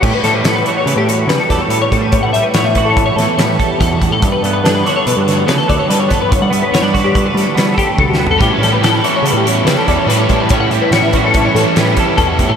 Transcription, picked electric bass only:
\new Staff \with { instrumentName = "Picked electric bass" } { \clef bass \time 5/4 \key a \mixolydian \tempo 4 = 143 a,16 r16 a,8 a,8 r8 cis16 a,8. cis16 r16 e,16 r16 a,8 a,8~ | a,16 a,16 a,16 r16 a,16 a,4~ a,16 a,16 r16 a,8 r8 e,8. a,16 | g,16 r16 g,8 g,8 r8 b,16 g,8. cis16 r16 d,16 r16 g8 g,8~ | g,16 g16 g16 r16 g,16 g,4~ g,16 g16 r16 g8 r8 d,8. e,16 |
a,16 r16 a,8 a,8 r8 cis16 a,8. cis16 r16 e,16 r16 a,8 a,8~ | a,16 a,16 a,16 r16 a,16 a,4~ a,16 a,16 r16 a,8 r8 e,8. a,16 | }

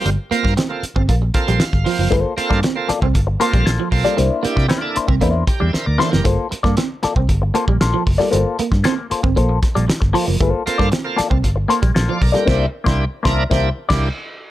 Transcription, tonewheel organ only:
\new Staff \with { instrumentName = "Tonewheel organ" } { \time 4/4 \key g \dorian \tempo 4 = 116 << { r2 r8 a'16 c''16 f''4 | r1 | r2 r8 <g' g'' bes''>16 <e'' g''>16 <bes' c'' e''>16 <bes' d''>16 <a' c''>16 <g' bes'>16 | r1 |
r1 | r2. r16 <d'' f''>16 <bes' d''>16 <g' bes'>16 | r1 | } \\ { r8 <bes c' f' bes'>8 r16 <bes c' f' a'>16 r16 <f' a'>16 <f' a'>16 r16 <bes c' f'>8 r8 <bes c' f' c''>8 | r8 <bes c' f' a'>8 r16 <bes c' f' a'>16 r16 <f' a'>16 <f' a'>16 r16 <bes c' f' a'>8 r8 <bes c' f' a'>8 | r8 <bes d' e' g'>8 r16 <bes d' e' a'>16 r16 <e' bes'>16 <e' g'>16 r4. r16 | r1 |
r1 | r8 <bes c' f' a'>8 r16 <bes c' f' a'>16 r16 <f' a'>16 <f' a'>16 r4. r16 | <bes d' e' g'>8 r16 <bes d' e' g'>8 r16 <bes d' e' bes'>8 <bes d' e' g'>8 r16 <bes d' e' g'>8 r8. | } >> }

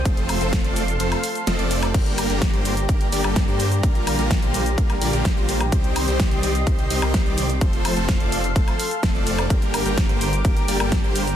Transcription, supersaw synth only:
\new Staff \with { instrumentName = "Supersaw synth" } { \time 4/4 \key g \minor \tempo 4 = 127 <f a c' a' c''>8. <f a c' a' c''>8 <f a c' a' d''>16 r8 <f a c' a' c''>16 r8. <f a c' a' ees''>16 <f a c' a' d''>8 r16 | <d g bes g' bes'>8. <d g bes g' bes'>8 <d g bes g' c''>16 r8 <d g bes g' bes'>16 r16 <d g bes g' d''>16 <d g bes g' a'>8 <d g bes g' c''>16 r8 | <d g bes f' bes'>8. <d g bes f' bes'>8 <d g bes f' c''>16 r8 <d g bes f' bes'>16 r16 <d g bes f' d''>16 <d g bes f' g'>8 <d g bes f' c''>16 r8 | <ees g c' g' c''>8. <ees g c' g' c''>8 <ees g c' g' d''>16 r8 <ees g c' g' c''>16 r16 <ees g c' g' ees''>16 <ees g c' g' bes'>8 <ees g c' g' d''>16 r8 |
<f a c' a' c''>8. <f a c' a' c''>8 <f a c' a' d''>16 r8 <f a c' a' c''>16 r8. <f a c' a' ees''>16 <f a c' a' d''>8 r16 | <d g bes g' bes'>8. <d g bes g' bes'>8 <d g bes g' c''>16 r8 <d g bes g' bes'>16 r16 <d g bes g' d''>16 <d g bes g' a'>8 <d g bes g' c''>16 r8 | }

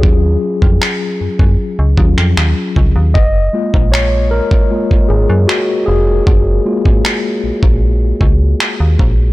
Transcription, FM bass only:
\new Staff \with { instrumentName = "FM bass" } { \clef bass \time 4/4 \key fis \major \tempo 4 = 77 dis,8 r16 eis,16 r8 fis,16 fis,16 r16 cis,16 dis,16 eis,16 dis,16 r16 cis,16 dis,16 | fis,,8 r16 ais,,4 r8. gis,,16 fis,16 r8 eis,,8 | fis,,8 r16 gis,,16 r8 ais,,16 ais,,8. cis,8 r16 dis,16 ais,,8 | }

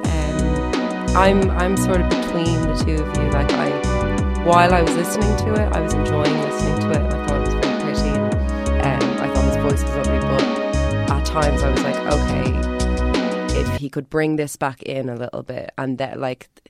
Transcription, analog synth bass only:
\new Staff \with { instrumentName = "Analog synth bass" } { \clef bass \time 4/4 \key b \major \tempo 4 = 87 r8 b,,16 b,,16 r8 b,,16 fis,,16 r8 b,,16 b,,16 r8 b,,16 fis,,16 | r8 b,,16 b,,16 r8 b,,16 fis,,16 r8 b,,16 b,,16 r8 b,,16 fis,,16 | r8 gis,,16 gis,,16 r8 gis,,16 gis,16 r8 gis,,16 gis,,16 r8 gis,,16 gis,16 | r8 cis,16 cis,16 r8 cis,16 gis,,16 r8 cis,16 cis,16 r8 cis,16 gis,,16 |
r8 b,,16 b,,16 r8 b,,16 fis,,16 r8 b,,16 b,,16 r8 b,,16 fis,,16 | }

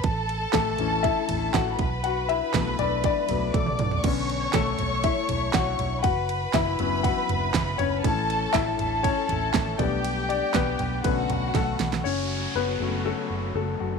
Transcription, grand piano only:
<<
  \new Staff \with { instrumentName = "Grand piano" } { \time 4/4 \key b \minor \tempo 4 = 120 r4 <a a'>4 <e' e''>4 <fis' fis''>4 | <fis' fis''>8 <e' e''>4 <d' d''>8 <d' d''>4 <a a'>8. r16 | r4 <a a'>4 <e' e''>4 <fis' fis''>4 | <fis' fis''>4 <e' e''>4 <fis' fis''>4. <cis' cis''>8~ |
<cis' cis''>4 <e' e''>4 <cis' cis''>4. <d' d''>8~ | <d' d''>8 <d' d''>8 <b b'>4 <b b'>4 <a a'>4 | <cis' cis''>4 <b b'>4 <a a'>4 <a a'>8 <fis fis'>8 | }
  \new Staff \with { instrumentName = "Grand piano" } { \time 4/4 \key b \minor r4. <e a cis'>4. r4 | r4 <fis a b>4. <fis a b>8 r4 | <d b cis'>4. r2 r8 | r4. <fis b cis'>8 r2 |
<e a cis'>8 r2. <g a b>8 | r2 <d a cis'>4. r8 | r4. <fis a cis'>8 r2 | }
>>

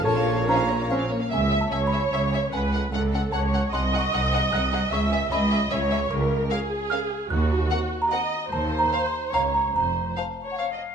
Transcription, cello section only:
\new Staff \with { instrumentName = "Cello section" } { \clef bass \time 3/4 \key bes \minor \tempo 4 = 149 bes,2~ bes,8 r8 | \key cis \minor cis,4 cis,4 cis,4 | cis,4 cis,4 cis,4 | bis,,4 bis,,4 bis,,4 |
cis,4 cis,4 cis,4 | \key bes \minor des,4 r2 | ees,4 r2 | ees,4 r4 des,4 |
f,4 r2 | }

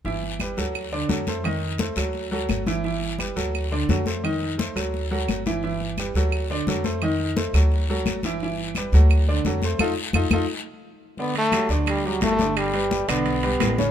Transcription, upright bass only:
\new Staff \with { instrumentName = "Upright bass" } { \clef bass \time 4/4 \key g \major \tempo 4 = 173 g,,4. d,4. f,4~ | f,4. d,4. g,,4~ | g,,4. d,4. f,4~ | f,4. d,4. g,,4~ |
g,,4. d,4. f,4~ | f,4. d,4. g,,4~ | g,,4. d,4. f,4 | f,8 r8 f,8 f,8 r2 |
r4. d,4. g,,4~ | g,,4. b,,4. a,,4 | }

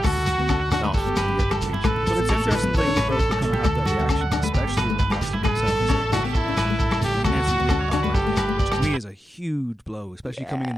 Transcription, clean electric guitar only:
\new Staff \with { instrumentName = "Clean electric guitar" } { \time 4/4 \key a \mixolydian \tempo 4 = 133 a'8 fis'8 a'16 fis''8 b'16 a'8 b'8 b'16 a'8 e'16 | b'8 a'8 cis''16 a'8 r16 a'8 b'8 a'16 a'8 g'16 | a'8 fis'8 a'16 fis''8 b'16 g'8 b'8 b'16 g'8 e'16 | b'8 a'8 cis''16 a'8 g'16 a'8 b'8 a'16 a'8 r16 |
a'8 fis'8 a'16 cis''8 b'16 a'8 b'8 d''16 g'8 e'16 | }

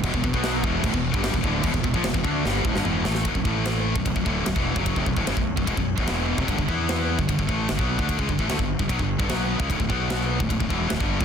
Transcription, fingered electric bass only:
\new Staff \with { instrumentName = "Fingered electric bass" } { \clef bass \time 4/4 \key b \minor \tempo 4 = 149 e,,16 e,,16 e,,16 b,,8. e,,8 d,,16 e,,8 g,,8 e,,16 d,,8 | e,,16 e,,16 e,,16 ais,,16 e,,16 e,,16 d,8 g,,8 d,,16 g,,16 e,,8 a,,8 | b,,,16 b,,,16 a,,4~ a,,16 b,,,16 b,,,16 b,,,16 d,,8 b,,,16 e,,8 fis,,16~ | fis,,16 eis,,16 b,,,16 d,,16 fis,,16 b,,,8 b,,,16 e,,16 b,,,8 b,,,16 e,,8. eis,,16 |
g,,16 g,,16 e,4~ e,16 g,,16 g,,16 g,,16 a,,8 g,,16 b,,8 d,16~ | d,16 cis,16 g,,16 a,,16 d,16 g,,8 g,,16 b,,16 g,,8 g,,16 b,,8. cis,16 | d,,16 d,,16 b,,4~ b,,16 d,,16 d,,16 d,,16 e,,8 d,,16 g,,8 a,,16 | }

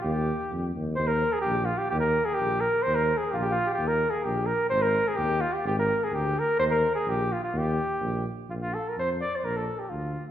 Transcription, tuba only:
\new Staff \with { instrumentName = "Tuba" } { \clef bass \time 2/4 \key ees \major \tempo 4 = 128 ees,4 f,8 ees,8 | ees,4 bes,,4 | ees,4 bes,,4 | ees,4 bes,,4 |
ees,4 bes,,4 | aes,,4 ees,4 | aes,,4 d,4 | ees,4 bes,,4 |
ees,4 bes,,4 | \key bes \major bes,,4 f,4 | bes,,4 d,4 | }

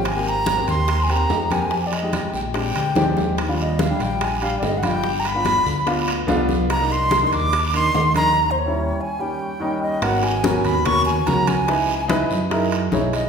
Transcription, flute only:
\new Staff \with { instrumentName = "Flute" } { \time 4/4 \key ees \major \tempo 4 = 144 aes''8 bes''4 c'''8~ \tuplet 3/2 { c'''8 aes''16 bes''8.~ } bes''8 aes''8~ | \tuplet 3/2 { aes''8 d''16 ees''8.~ } ees''8 g''8 g''4. r8 | r8 ees''8 f''8 g''8 aes''8 f''16. d''32 \tuplet 3/2 { ees''8 fis''16 g''8.~ } | \tuplet 3/2 { g''8 bes''16 b''8.~ } b''4. r4. |
bes''8 c'''8~ \tuplet 3/2 { c'''8 c'''16 d'''8.~ } d'''8 c'''4 bes''8~ | \tuplet 3/2 { bes''8 c''16 des''8.~ } des''8 aes''8 g''4. ees''8 | \key gis \minor fis''8 gis''4 b''8 cis'''8 gis''8 ais''8 gis''8~ | gis''4. r2 dis''8 | }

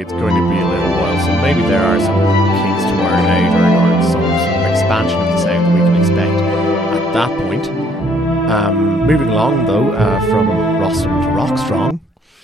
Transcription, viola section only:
\new Staff \with { instrumentName = "Viola section" } { \time 4/4 \key c \major \tempo 4 = 122 << { c'4 c'4 d'4 d'4 | e'8 d'8 d'2. | c'2 d'4 d'4 | e'2.~ e'8 d'8 |
e'4. e'2 gis'8 | a'4 e'4 d'4 c'8 e'8 | } \\ { f4 e4 d4 f4 | g2 b8 a4. | g8 d8 e4 f8 g8 a8 a8 | g2.~ g8 r8 |
r1 | r1 | } >> }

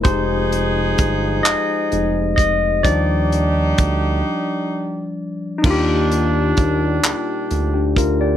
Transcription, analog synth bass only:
\new Staff \with { instrumentName = "Analog synth bass" } { \clef bass \time 6/8 \key ees \major \tempo 4. = 43 f,,4 g,,8 f,,8 f,,4 | ees,4 d,8 r4. | ees,4 ees,8 d,8 d,4 | }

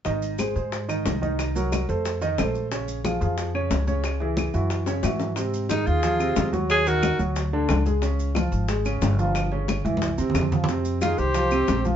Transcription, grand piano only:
\new Staff \with { instrumentName = "Grand piano" } { \time 4/4 \key aes \major \tempo 4 = 181 <ees ees' ees''>4 <aes aes' c''>8 <aes aes' c''>4 <ees ees' ees''>4 <ees ees' ees''>8~ | <ees ees' ees''>8 <ges ges' bes'>4 <a a' c''>4 <ees ees' ees''>8 <a a' c''>4 | <des des' des''>4 <f f' aes'>8 <f f' aes'>4 <des des' des''>4 <des des' des''>8~ | <des des' des''>8 <fes fes' aes'>4 <fes fes' ges'>4 <des des' des''>8 <fes fes' ges'>4 |
<c c'>4 <ees ees'>4 <f f'>8 <c c'>4 <ges ges'>8~ | <ges ges'>8 <ees ees'>4 <ges ges'>4 <d d'>4 <aes aes'>8 | <des des'>4 <f f'>4 <aes aes'>8 <des des'>4 <f f'>8~ | <f f'>8 <des des'>4 <fes fes'>4 <c c'>4 <f f'>8 |
<c c'>4 <ees ees'>4 <f f'>8 <c c'>4 <f f'>8 | }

